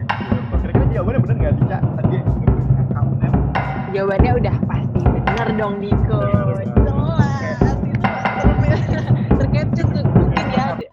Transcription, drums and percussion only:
0.09 taiko rim medium
0.21 taiko high medium
0.31 taiko low-mid medium
0.31 taiko high medium
0.53 taiko medium
0.64 taiko high medium
0.74 taiko loud
0.74 taiko low-mid medium
0.74 taiko mid medium
0.74 taiko high medium
0.85 taiko low-mid medium
0.85 taiko mid medium
1.07 taiko low-mid medium
1.07 taiko mid medium
1.07 taiko high medium
1.18 taiko low-mid medium
1.18 taiko mid medium
1.18 taiko high medium
1.29 taiko low-mid medium
1.29 taiko mid medium
1.40 taiko medium
1.40 taiko low-mid medium
1.40 taiko mid medium
1.51 taiko low-mid medium
1.51 taiko mid medium
1.51 taiko high medium
1.61 taiko low-mid medium
1.61 taiko mid medium
1.61 taiko high medium
1.82 taiko low-mid medium
1.82 taiko mid medium
1.93 taiko high soft
2.04 taiko low-mid medium
2.04 taiko mid loud
2.04 taiko high medium
2.26 taiko medium
2.26 taiko low-mid medium
2.26 taiko mid medium
2.37 taiko high medium
2.47 taiko medium
2.47 taiko low-mid medium
2.47 taiko mid medium
2.47 taiko high medium
2.58 taiko low-mid medium
2.58 taiko mid medium
2.69 taiko low-mid medium
2.69 taiko mid medium
2.69 taiko high soft
2.80 taiko low-mid medium
2.80 taiko mid medium
2.80 taiko high soft
2.91 taiko high medium
3.01 taiko low-mid medium
3.01 taiko mid medium
3.12 taiko high soft
3.22 taiko low-mid medium
3.22 taiko mid medium
3.22 taiko high soft
3.33 taiko medium
3.33 taiko low-mid medium
3.33 taiko mid medium
3.33 taiko high medium
3.55 taiko rim medium
3.55 taiko high soft
3.76 taiko high medium
3.98 taiko high soft
4.09 taiko high soft
4.19 taiko loud
4.19 taiko low-mid medium
4.19 taiko mid medium
4.19 taiko high medium
4.31 taiko low-mid medium
4.31 taiko mid medium
4.41 taiko low-mid medium
4.41 taiko mid medium
4.41 taiko high soft
4.52 taiko low-mid medium
4.52 taiko mid medium
4.52 taiko high soft
4.63 taiko high medium
4.74 taiko low-mid medium
4.74 taiko mid medium
4.84 taiko high soft
4.95 taiko low-mid medium
4.95 taiko mid medium
4.95 taiko high soft
5.06 taiko medium
5.06 taiko low-mid medium
5.06 taiko mid medium
5.06 taiko high medium
5.27 taiko rim medium
5.27 taiko high soft
5.48 taiko high medium
5.70 taiko high soft
5.81 taiko high soft
5.91 taiko medium
5.91 taiko low-mid medium
5.91 taiko mid medium
5.91 taiko high medium
6.02 taiko low-mid medium
6.02 taiko mid medium
6.13 taiko low-mid medium
6.13 taiko mid medium
6.13 taiko high soft
6.23 taiko high soft
6.34 taiko low-mid medium
6.34 taiko mid medium
6.34 taiko high medium
6.55 taiko high soft
6.66 taiko high medium
6.76 taiko medium
6.76 taiko low-mid medium
6.76 taiko mid medium
6.76 taiko high medium
6.86 taiko low-mid medium
6.86 taiko mid medium
6.97 taiko low-mid medium
6.97 taiko mid medium
6.97 taiko high medium
7.09 taiko high medium
7.19 taiko low-mid medium
7.19 taiko mid medium
7.19 taiko high medium
7.41 taiko high soft
7.51 taiko high medium
7.61 taiko medium
7.61 taiko low-mid medium
7.61 taiko mid medium
7.61 taiko high medium
7.83 taiko high medium
7.93 taiko low-mid medium
7.93 taiko mid medium
7.93 taiko high soft
8.04 taiko rim medium
8.04 taiko high medium
8.25 taiko rim medium
8.25 taiko high medium
8.36 taiko high medium
8.46 taiko medium
8.46 taiko low-mid medium
8.46 taiko mid medium
8.46 taiko high medium
8.58 taiko low-mid medium
8.58 taiko mid medium
8.68 taiko low-mid medium
8.68 taiko mid medium
8.68 taiko high medium
8.79 taiko high soft
8.89 taiko low-mid medium
8.89 taiko mid loud
8.89 taiko high medium
9.10 taiko low-mid medium
9.10 taiko mid medium
9.10 taiko high soft
9.20 taiko high soft
9.31 taiko medium
9.31 taiko low-mid medium
9.31 taiko mid medium
9.31 taiko high medium
9.42 taiko low-mid medium
9.42 taiko mid medium
9.52 taiko low-mid medium
9.52 taiko mid medium
9.52 taiko high medium
9.63 taiko low-mid medium
9.63 taiko mid medium
9.63 taiko high soft
9.73 taiko high medium
9.84 taiko low-mid loud
9.84 taiko mid medium
9.95 taiko high medium
10.05 taiko low-mid medium
10.05 taiko mid loud
10.05 taiko high medium
10.15 taiko medium
10.15 taiko low-mid loud
10.15 taiko mid medium
10.15 taiko high medium
10.36 taiko rim medium
10.36 taiko high medium
10.47 taiko high medium
10.57 taiko high medium

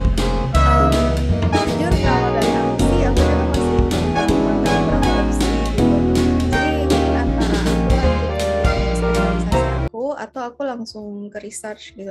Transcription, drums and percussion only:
0.05 kick medium
0.17 snare medium
0.17 hi-hat pedal medium
0.17 ride medium
0.55 kick soft
0.55 ride medium
0.92 snare medium
0.92 hi-hat pedal medium
0.92 ride medium
1.17 ride soft
1.42 floor tom medium
1.54 snare medium
1.66 snare medium
1.66 hi-hat pedal soft
1.92 kick medium
1.92 crash medium
2.04 kick soft
2.41 snare medium
2.41 hi-hat pedal medium
2.41 ride medium
2.79 kick soft
2.79 ride medium
3.16 snare medium
3.16 hi-hat pedal medium
3.16 ride medium
3.54 kick soft
3.54 ride medium
3.79 kick medium
3.91 snare medium
3.91 hi-hat pedal medium
3.91 ride medium
4.28 kick soft
4.28 ride medium
4.66 snare medium
4.66 hi-hat pedal medium
4.66 ride medium
5.03 kick soft
5.03 ride medium
5.40 snare medium
5.40 hi-hat pedal medium
5.40 ride medium
5.65 ride medium
5.78 kick soft
5.78 ride medium
6.15 snare medium
6.15 hi-hat pedal medium
6.15 ride medium
6.40 ride soft
6.53 kick soft
6.53 ride medium
6.90 snare medium
6.90 hi-hat pedal medium
6.90 ride medium
7.40 snare medium
7.52 snare medium
7.65 snare medium
7.65 hi-hat pedal medium
7.90 kick medium
7.90 crash medium
8.02 kick soft
8.39 hi-hat pedal medium
8.39 ride medium
8.64 kick medium
8.64 crash medium
9.14 hi-hat pedal soft
9.14 ride medium
9.52 kick soft
9.52 ride medium

